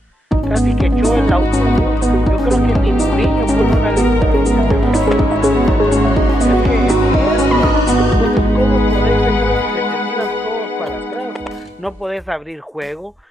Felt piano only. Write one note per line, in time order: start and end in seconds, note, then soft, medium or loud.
0.31 0.37 D#4 medium
0.43 0.50 C#4 medium
0.55 0.68 B3 medium
0.80 0.86 C#4 medium
0.92 0.99 B3 medium
1.04 1.11 D#4 medium
1.16 1.23 C#4 medium
1.28 1.41 D#4 medium
1.53 1.60 C#4 medium
1.65 1.72 B3 medium
1.78 1.91 D#4 medium
2.02 2.15 B3 medium
2.27 2.33 D#4 medium
2.39 2.45 C#4 medium
2.51 2.63 B3 medium
2.75 2.82 C#4 medium
2.88 2.94 B3 medium
3.00 3.06 D#4 medium
3.12 3.19 C#4 medium
3.24 3.37 D#4 medium
3.49 3.55 C#4 medium
3.61 3.67 B3 medium
3.73 3.86 D#4 medium
3.97 4.10 B3 medium
4.22 4.28 D#4 medium
4.34 4.40 C#4 medium
4.46 4.59 B3 medium
4.71 4.77 C#4 medium
4.82 4.89 B3 medium
4.95 5.01 D#4 medium
5.07 5.13 C#4 medium
5.19 5.32 D#4 medium
5.43 5.50 C#4 medium
5.55 5.62 B3 medium
5.68 5.80 D#4 medium
5.92 6.05 C#4 medium
6.16 6.23 D#4 medium
6.29 6.35 C#4 medium
6.41 6.53 B3 medium
6.65 6.72 C#4 medium
6.78 6.84 B3 medium
6.90 6.96 D#4 medium
7.02 7.08 C#4 medium
7.14 7.27 D#4 medium
7.38 7.45 C#4 medium
7.51 7.57 B3 medium
7.63 7.76 D#4 medium
7.87 8.00 B3 medium
8.12 8.26 G#3 medium
8.16 8.28 B3 medium
8.16 8.30 D#4 medium
8.24 8.32 G#4 medium
8.37 11.52 G#3 medium
8.41 11.56 B3 medium
8.45 11.60 D#4 medium
8.45 11.64 G#4 medium